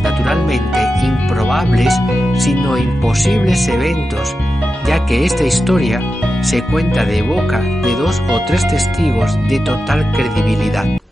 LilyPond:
<<
  \new Staff \with { instrumentName = "Upright piano" } { \time 4/4 \key cis \mixolydian \tempo 4 = 131 dis''8 cis''4 fis''2 r8 | fis''8 b'2 r8 b'4 | ais'4 cis''4 dis''8 cis''4 b'8~ | b'4. dis''4. b'4 |
dis''4 cis''4 eis''8. eis''4~ eis''16 | dis''4 dis''4 ais'8 b'8 b'4 | }
  \new Staff \with { instrumentName = "Clean electric guitar" } { \time 4/4 \key cis \mixolydian <cis gis'>8 fis'8 b8 gis'8 b8 fis'8 b8 fis'8 | <b, b'>8 dis'8 b8 b'8 cis8 eis'8 b8 eis'8 | cis8 eis'8 ais'8 cis'8 gis'16 ais'16 eis'8 cis'8 eis'8 | b,8 dis'8 gis'16 ais'16 b4 dis'8 b8 dis'8 |
fis8 eis'8 ais'8 cis'8 ais'8 eis'8 cis'8 eis'8 | gis,8 dis'8 gis'8 b8 gis'8 dis'8 b8 dis'8 | }
  \new Staff \with { instrumentName = "Picked electric bass" } { \clef bass \time 4/4 \key cis \mixolydian cis,8 cis,4. gis,,8 fis,,8 fis,,8 ais,,8 | b,,8 b,,4. cis,8 gis,,8 gis,,8 b,,8 | cis,4~ cis,16 r16 cis,8. r16 cis,4 ais,,8 | b,,4~ b,,16 r16 b,,8. r16 b,,4 eis,,8 |
fis,,4~ fis,,16 r16 fis,,8. r16 fis,,4 fis,,8 | gis,,4~ gis,,16 r16 gis,,8. r16 gis,,4 b,,8 | }
>>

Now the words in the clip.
naturalmente improbables sino imposibles eventos, ya que esta historia se cuenta de boca de dos o tres testigos de total credibilidad.